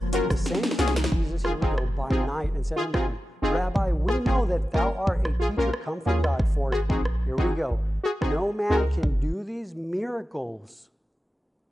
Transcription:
Already playing: F#1 F3 F#3 A#3
0.13 C#4 F4 F#4 A#4, closed hi-hat, shaker
0.30 F#1, kick, cross-stick, shaker
0.46 snare, shaker
0.55 snare
0.63 snare, shaker
0.71 snare
0.78 C2 C#4 F4 F#4 G#4, snare, closed hi-hat, shaker
0.88 snare
0.96 snare, shaker
1.04 snare
1.12 F1, kick
1.44 F4 G#4, cross-stick
1.61 F#1 C4 D#4 F4 G#4, kick
1.78 cross-stick
2.10 C4 D#4 F4 G#4, kick
2.44 F1
2.76 F4 G#4
2.93 C4 D#4 F4 G#4, kick, cross-stick
3.42 F1 C4 D#4 F4 G#4
3.76 A#1, kick
4.08 F4 G#4, cross-stick
4.25 G#1 A#3 C#4 F4 G#4, kick
4.74 A#3 C#4 F4 A#4, kick
5.07 A#1, kick
5.25 cross-stick
5.40 F4 G#4
5.57 A#1 A#3 C#4 F4 A#4
5.74 cross-stick
6.06 D#2 A#3 C#4 F4 G#4
6.24 cross-stick
6.39 G#1, kick
6.72 F#4 G#4, cross-stick
6.89 A#1 C4 D#4 F#4 G#4, kick
7.05 cross-stick
7.37 C4 D#4 F#4 G#4, kick
7.71 G#1
8.04 F#4 G#4
8.21 C4 D#4 F#4 G#4, kick, cross-stick
8.69 C#2 C4 D#4 F#4 A#4
9.03 F#1, kick

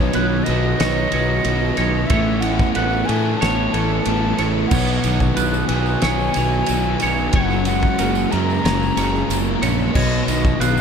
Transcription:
Already playing: B2 D#3 F#3 B3 D#4 C#5
0.13 B1 D#3 B3 B4, ride
0.44 B3 F#4 D#5, ride
0.48 B1 B2 F#3 B3
0.79 B1 D#3 C#5, snare, ride
1.12 B1 B3 F#4 C#5, ride
1.45 B1 B3 F#4, ride
1.77 B1 C#4 D#4 C#5, ride
2.07 A1 A2 A3 C#5 E5, kick, ride
2.12 E3 A3
2.41 B3 E4 F#5, ride
2.59 kick
2.73 A1 B3 B4 F#5, ride
3.05 A2 A3 E4 A4 G#5, ride
3.10 A2 E3
3.38 B3 C#5 A5
3.42 A1, snare, ride
3.70 A1 A4 C#5 A5
3.74 E4, ride
4.00 A5
4.05 A1 B3 C#5, ride
4.38 A1 E4 A4 C#5, ride
4.67 B2 F#5, crash
4.71 B1 B2 F#3 B3 C#5, kick
4.99 F#5
5.04 B1 D#3 D#4, ride, tambourine
5.20 kick, tambourine
5.37 B1 D#3 B3 B4, ride, tambourine
5.54 tambourine
5.66 B1 B3 G#5, ride
5.70 B2 F#3 B3 F#4, tambourine
5.86 tambourine
6.02 B1 D#3 C#5, snare, ride, tambourine
6.19 tambourine
6.34 B1 B3 F#4 C#5, ride, tambourine
6.53 tambourine
6.66 B1 B3 F#4, ride, tambourine
7.00 B1 C#4 D#4 C#5, ride, tambourine
7.17 tambourine
7.32 F#1 F#2 C#3 F#3 C#5 F#5, kick, ride
7.36 F#3
7.50 tambourine
7.65 G#3 C#4 F#5, ride, tambourine
7.83 kick
7.98 F#1 G#3 A#3 A#4, ride, tambourine
8.15 tambourine
8.31 F#2 C#3 F#3 C#4 G#4 A#5, ride, tambourine
8.50 tambourine
8.64 F#1 G#3 A#4 C#5, snare, ride, tambourine
8.83 tambourine
8.97 F#1 C#4 G#4 C#5, ride, tambourine
9.15 tambourine
9.29 F#1 A#3 A#4, ride, tambourine
9.47 tambourine
9.62 A#1 C#4 F#4 C#5, ride, tambourine
9.80 tambourine
9.93 B1 B2 F#3 B3 C#5 D#5, kick, crash
10.12 tambourine
10.27 B1 D#3 D#4 D#5, ride, tambourine
10.45 kick, tambourine
10.60 B1 D#3 B3 B4 F5, ride, tambourine
10.77 tambourine

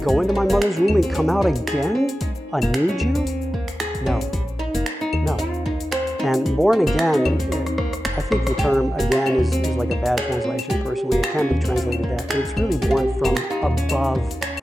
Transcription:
Already playing: D#4
0.09 A#1 G#3, kick, open hi-hat, shaker
0.23 shaker
0.29 C#4
0.35 C4
0.50 F1 A#3, open hi-hat, shaker
0.62 finger snap, open hi-hat, shaker
0.77 C#4, shaker
0.88 D#2, claves
1.03 C4, kick, open hi-hat, shaker
1.15 C#4, open hi-hat, shaker
1.29 shaker
1.41 A#3 D#4, kick
1.56 open hi-hat, shaker
1.67 G#4, finger snap, open hi-hat, shaker
1.83 open hi-hat, shaker
1.95 C4
2.09 open hi-hat, shaker
2.21 G#3, kick, open hi-hat, shaker
2.35 shaker
2.62 F1 A#3, open hi-hat, claves, shaker
2.74 finger snap, open hi-hat, shaker
2.88 C#4, shaker
3.00 D#2, claves
3.15 C4, kick, open hi-hat, shaker
3.27 open hi-hat, shaker
3.41 shaker
3.54 A#3, kick
3.68 finger snap, open hi-hat, shaker
3.80 G#4, finger snap, open hi-hat, shaker
3.95 kick, open hi-hat, shaker
4.06 A#1 C4 C#4, kick
4.21 open hi-hat, shaker
4.33 A#1 G3, kick, open hi-hat, shaker
4.48 shaker
4.59 D#4
4.75 F1 A#3, open hi-hat, shaker
4.86 finger snap, open hi-hat, shaker
5.01 D#4, shaker
5.13 D#2, claves
5.27 C4, kick, open hi-hat, shaker
5.39 F4, open hi-hat, shaker
5.54 shaker
5.66 A#3 D#4, kick
5.80 open hi-hat, shaker
5.91 C4 C5, finger snap, open hi-hat, shaker
6.07 open hi-hat, shaker
6.19 C4 D#4
6.34 open hi-hat, shaker
6.46 G3, kick, open hi-hat, shaker
6.61 shaker
6.73 C4
6.87 F1 A#3, open hi-hat, claves, shaker
6.99 finger snap, open hi-hat, shaker
7.13 D#4, open hi-hat, shaker
7.25 D#2 C#4, claves
7.39 C4, kick, open hi-hat, shaker
7.52 D#4, cross-stick, open hi-hat, shaker
7.66 cross-stick, open hi-hat, shaker
7.78 A#3, kick, cross-stick
7.93 cross-stick, open hi-hat, shaker
8.05 F1 C5, finger snap, cross-stick, open hi-hat, shaker
8.20 open hi-hat, shaker
8.31 A#1 C4, cross-stick
8.47 cross-stick, open hi-hat, shaker
8.58 A#1 G#3 G4, kick, open hi-hat, claves, shaker
8.73 shaker
8.99 F1 A#3, open hi-hat, shaker
9.12 F4, finger snap, open hi-hat, shaker
9.26 C#4, claves, shaker
9.38 D#2
9.52 C4, open hi-hat, shaker
9.64 D#4, open hi-hat, shaker
9.79 shaker
9.91 A#3, kick, claves
10.06 open hi-hat, shaker
10.17 C#4 G#4, finger snap, open hi-hat, shaker
10.32 open hi-hat, shaker
10.44 C4
10.59 open hi-hat, claves, shaker
10.70 G#3 G4, kick, open hi-hat, shaker
10.86 shaker
11.12 F1 A#3, open hi-hat, shaker
11.23 F4, finger snap, open hi-hat, claves, shaker
11.38 C#4, shaker
11.51 D#2
11.64 C4, kick, open hi-hat, shaker
11.76 C#4, open hi-hat, shaker
11.92 claves, shaker
12.03 A#3, kick
12.19 finger snap, open hi-hat, shaker
12.29 D#4 G#4, finger snap, open hi-hat, shaker
12.45 kick, open hi-hat, shaker
12.57 A#1 C4, kick, claves
12.72 open hi-hat, shaker
12.82 A#1 G#3 G4, kick, open hi-hat, shaker
12.91 F4
12.97 G4, shaker
13.24 F1 A#3, open hi-hat, claves, shaker
13.35 F4, finger snap, open hi-hat, shaker
13.44 G4
13.50 D#4 F4, shaker
13.63 D#2
13.77 C#4, open hi-hat, shaker
13.89 D#4, open hi-hat, claves, shaker
14.04 shaker
14.15 A#3, kick
14.31 open hi-hat, shaker
14.41 C#4 C#5, finger snap, open hi-hat, shaker

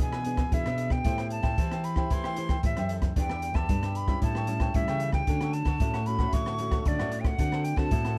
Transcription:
Already playing: B3 D4 G#4
0.00 B2 E3 G#4 B4 E5 G#5
0.12 G#4 B4 E5, cross-stick
0.24 B3 D4 G#4, muted cavaquinho stroke, closed hi-hat
0.37 G#4 B4 E5, kick, cross-stick, closed hi-hat
0.52 B2 E3 B3 D4 G#4 E5, kick, closed hi-hat
0.64 B2 G#4 B4 E5, cross-stick, closed hi-hat
0.77 D4 G#4 B4 E5, closed hi-hat
0.90 G5, kick, cross-stick
1.04 A2 A3 E4 G4 A4 C5 E5 G5, kick, closed hi-hat
1.18 C5 E5 G5, cross-stick, closed hi-hat
1.30 A5, muted cavaquinho stroke, closed hi-hat
1.43 A2 C5 E5 G5, kick, cross-stick, closed hi-hat
1.57 E3 E4 G4 A4 C5 E5 G5, kick, closed hi-hat
1.72 C5 E5 G5, cross-stick, closed hi-hat
1.84 B5, closed hi-hat
1.96 E4 G4 C5 E5 G5, kick, cross-stick
2.10 E3 A3 A4 C5 E5 G5 C6, kick, closed hi-hat
2.24 C5 E5 G5, cross-stick
2.36 E4 G4 C5, muted cavaquinho stroke, closed hi-hat
2.49 C5 E5 G5, kick, cross-stick, closed hi-hat
2.63 A2 E3 E4 G4 C5 E5, kick, closed hi-hat
2.77 F#2 C5 E5 G5, cross-stick, closed hi-hat
2.89 A4 C5 E5 G5, closed hi-hat
3.02 kick, cross-stick, closed hi-hat
3.16 E2 E3 D4 G4 B4 E5 G5, kick, closed hi-hat
3.30 G4 B4 E5, cross-stick
3.42 muted cavaquinho stroke, closed hi-hat
3.54 E2 G4 B4 E5 A5, kick, cross-stick
3.69 G2 B2 D4 G4 B4 E5, kick, closed hi-hat
3.83 G4 B4 E5, cross-stick, closed hi-hat
3.95 B5, closed hi-hat
4.08 G3 C#4 E4 G4 B4 E5, kick, cross-stick, closed hi-hat
4.22 A2 E4 A4 C#5 G5 A5, kick, closed hi-hat
4.35 A4 C#5 G5, cross-stick
4.47 G3 C#4 E4, closed hi-hat
4.60 A4 C#5 G5, kick, cross-stick, closed hi-hat
4.74 A2 E3 G3 C#4 E4 E5, kick, closed hi-hat
4.88 C#3 A4 C#5 G5, cross-stick, closed hi-hat
5.00 E4 A4 C#5 G5, closed hi-hat
5.12 G5, kick, cross-stick
5.27 D3 A3 C#4 D4 F#4 A4 C#5 F#5, kick, closed hi-hat
5.41 A4 C#5 F#5, cross-stick, closed hi-hat
5.53 A5, muted cavaquinho stroke, closed hi-hat
5.65 D3 A4 C#5 F#5, kick, cross-stick, closed hi-hat
5.80 A2 A3 C#4 D4 F#4 A4 C#5 F#5, kick, closed hi-hat
5.94 A4 C#5 F#5, cross-stick, closed hi-hat
6.06 A3 C#4 F#4 B5, closed hi-hat
6.19 A3 C#4 F#4 A4 C#5 F#5, kick, cross-stick
6.33 A2 D3 D4 A4 C#5 F#5 C#6, kick, closed hi-hat
6.46 A4 C#5 F#5, cross-stick
6.58 A3 C#4 F#4, muted cavaquinho stroke, closed hi-hat
6.71 A4 C#5 F#5, kick, cross-stick, closed hi-hat
6.85 A2 D3 A3 C#4 F#4 D5, kick, closed hi-hat
6.99 A2 A3 C#4 F#4 A4 C#5 F#5, cross-stick, closed hi-hat
7.11 D4 A4 C#5 F#5, closed hi-hat
7.20 G5
7.24 F#5, kick, cross-stick, closed hi-hat
7.39 D3 A3 C4 D4 F#4 A4 C5 F#5, kick, closed hi-hat
7.52 A4 C5 F#5, cross-stick
7.64 G5, muted cavaquinho stroke, closed hi-hat
7.76 D3 A3 C4 F#4 A4 C5 F#5 A5, kick, cross-stick
7.91 A2 D4 A4 C5 F#5, kick, closed hi-hat
8.05 A4 C5 F#5, cross-stick, closed hi-hat

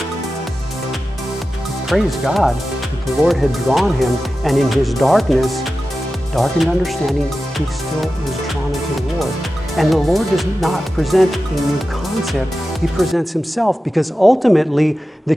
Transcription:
Already playing: E3 G3 A3 G4
0.00 E2 B3 E4 A4, cabasa
0.12 closed hi-hat, cabasa, high woodblock
0.23 E2 B3 E4 G4, open hi-hat, cabasa
0.35 closed hi-hat, cabasa
0.47 C2 E3 C4 E4 G4, kick, closed hi-hat, ride, crash, cabasa
0.59 cabasa
0.71 open hi-hat, ride, cabasa
0.82 C2 C4 E4 G4, closed hi-hat, cabasa
0.94 kick, clap, closed hi-hat, ride, cabasa
1.18 C2 C4 E4 G4, open hi-hat, ride, cabasa
1.30 open hi-hat, cabasa
1.42 kick, closed hi-hat, ride, cabasa
1.53 C2 C4 E4 G4, clap, cabasa
1.65 open hi-hat, ride, cabasa, high woodblock
1.77 closed hi-hat, cabasa
1.89 C2 C4 E4 A4, kick, clap, closed hi-hat, ride, cabasa
2.01 cabasa, high woodblock
2.12 C2 C4 E4 G4, open hi-hat, ride, cabasa
2.24 closed hi-hat, cabasa
2.36 C2 C4 E4 G4, kick, closed hi-hat, ride, cabasa
2.48 open hi-hat, cabasa
2.60 open hi-hat, ride, cabasa
2.72 C2 C4 E4 G4, closed hi-hat, cabasa
2.83 kick, clap, closed hi-hat, ride, cabasa
3.07 C2 C4 E4 G4, open hi-hat, ride, cabasa
3.19 closed hi-hat, cabasa
3.31 kick, closed hi-hat, ride, cabasa
3.42 C2 C4 E4 G4, cabasa
3.54 open hi-hat, ride, cabasa, high woodblock
3.66 closed hi-hat, cabasa
3.78 C2 C4 E4 A4, kick, clap, closed hi-hat, ride, cabasa
3.90 cabasa, high woodblock
4.01 C2 C4 E4 G4, open hi-hat, ride, cabasa
4.13 closed hi-hat, cabasa
4.25 C2 C4 E4 G4, kick, closed hi-hat, ride, cabasa
4.37 cabasa
4.49 open hi-hat, ride, cabasa
4.61 C2 C4 E4 G4, closed hi-hat, cabasa
4.72 kick, clap, closed hi-hat, ride, cabasa
4.96 C2 C4 E4 G4, open hi-hat, ride, cabasa
5.08 open hi-hat, cabasa
5.20 kick, closed hi-hat, ride, cabasa
5.31 C2 C4 E4 G4, clap, cabasa
5.43 open hi-hat, ride, cabasa, high woodblock
5.55 closed hi-hat, cabasa
5.67 C2 C4 E4 A4, kick, clap, closed hi-hat, ride, cabasa
5.79 cabasa, high woodblock
5.90 C2 C4 E4 G4, open hi-hat, ride, cabasa
6.02 closed hi-hat, cabasa
6.14 C2 C4 E4 G4, kick, closed hi-hat, ride, cabasa
6.26 open hi-hat, cabasa
6.38 open hi-hat, ride, cabasa
6.49 C2 C4 E4 G4, closed hi-hat, cabasa
6.61 kick, clap, closed hi-hat, ride, cabasa
6.73 cabasa
6.85 C2 C4 E4 G4, open hi-hat, ride, cabasa
6.97 closed hi-hat, cabasa
7.08 kick, closed hi-hat, ride, cabasa
7.20 C2 C4 E4 G4, cabasa
7.32 open hi-hat, ride, cabasa, high woodblock
7.44 closed hi-hat, cabasa
7.56 C2 C4 E4 A4, kick, clap, closed hi-hat, ride, cabasa
7.68 closed hi-hat, cabasa, high woodblock
7.79 C2 C4 E4 G4, open hi-hat, ride, cabasa
7.91 closed hi-hat, cabasa
8.03 D2 D3 F3 A3 D4 E4 A4, kick, closed hi-hat, ride, cabasa
8.15 cabasa
8.27 open hi-hat, ride, cabasa
8.38 D2 F3 A3 D4 E4 A4, closed hi-hat, cabasa
8.50 kick, clap, closed hi-hat, ride, cabasa
8.74 D2 F3 A3 D4 E4 A4, open hi-hat, ride, cabasa
8.86 open hi-hat, cabasa
8.97 kick, closed hi-hat, ride, cabasa
9.09 D2 F3 A3 D4 E4 A4, clap, cabasa
9.21 open hi-hat, ride, cabasa, high woodblock
9.33 closed hi-hat, cabasa
9.45 D2 F3 A3 D4 E4 B4, kick, clap, closed hi-hat, ride, cabasa
9.57 cabasa, high woodblock
9.68 D2 F3 A3 D4 E4 A4, open hi-hat, ride, cabasa
9.80 closed hi-hat, cabasa
9.92 D2 F3 A3 D4 E4 A4, kick, closed hi-hat, ride, cabasa
10.04 open hi-hat, cabasa
10.16 open hi-hat, ride, cabasa
10.27 D2 F3 A3 D4 E4 A4, closed hi-hat, cabasa
10.39 kick, clap, closed hi-hat, ride, cabasa
10.63 D2 F3 A3 D4 E4 A4, open hi-hat, ride, cabasa
10.75 closed hi-hat, cabasa
10.87 kick, closed hi-hat, ride, cabasa
10.98 D2 F3 A3 D4 E4 A4, cabasa
11.10 open hi-hat, ride, cabasa, high woodblock
11.22 closed hi-hat, cabasa
11.34 D2 F3 A3 D4 E4 B4, kick, clap, closed hi-hat, ride, cabasa
11.46 cabasa, high woodblock
11.57 D2 F3 A3 D4 E4 A4, open hi-hat, ride, cabasa
11.69 closed hi-hat, cabasa
11.81 E2 E3 G3 B3 E4 G4, kick, closed hi-hat, ride, cabasa
11.93 cabasa
12.05 open hi-hat, ride, cabasa
12.16 E2 B3 E4 G4, closed hi-hat, cabasa
12.28 kick, clap, closed hi-hat, ride, cabasa
12.52 E2 B3 E4 G4, open hi-hat, ride, cabasa
12.64 open hi-hat, cabasa
12.75 kick, closed hi-hat, ride, cabasa
12.87 E2 B3 E4 G4, clap, cabasa
12.99 open hi-hat, ride, cabasa, high woodblock

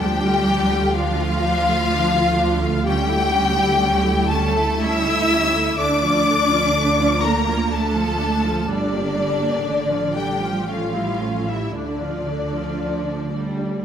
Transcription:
0.00 D2 F3 G3 D4 G4 G5
0.25 A3 F4
0.49 F3 D4
0.73 A3 F4
0.94 F3 D4 F4 F5
1.18 A3 F4
1.43 F3 D4
1.68 A3 F4
1.90 F3 D4
2.14 A3 F4
2.38 F3 D4
2.61 A3 F4
2.86 G3 C#4 G4 G5
3.09 A3 E4
3.31 G3 C#4
3.55 A3 E4
3.80 G3 C#4
4.04 A3 E4
4.30 G3 A3 C#4 A4 A5
4.56 A3 E4
4.81 G3 C#4 E4 E5 E6
5.07 A3 E4
5.32 G3 C#4
5.56 A3 E4
5.78 D2 D3 D4 D5 D6
6.04 F3 F4
6.28 D3 D4
6.52 F3 F4
6.75 D3 D4
7.00 F3 F4
7.23 D3 A#3 D4 A#4 A#5
7.48 F3 F4
7.72 D3 A3 D4 A4 A5
7.97 F3 F4
8.20 D3 D4
8.44 F3 F4
8.67 G1 D3 G3 D4 D5
8.93 A#3 G4
9.16 G3 D4
9.40 A#3 G4
9.65 A1 D3 D4
9.89 F3 F4
10.15 D3 G3 D4 G4 G5
10.42 F3 F4
10.68 F3 A3 C#4 F4 F5
10.95 G3 E4
11.21 A3 C#4
11.48 E3 G3 E4 E5
11.75 D2 D3 D4 D5
12.02 F3 F4
12.29 D3 D4
12.56 F3 F4
12.82 F3
13.36 G3

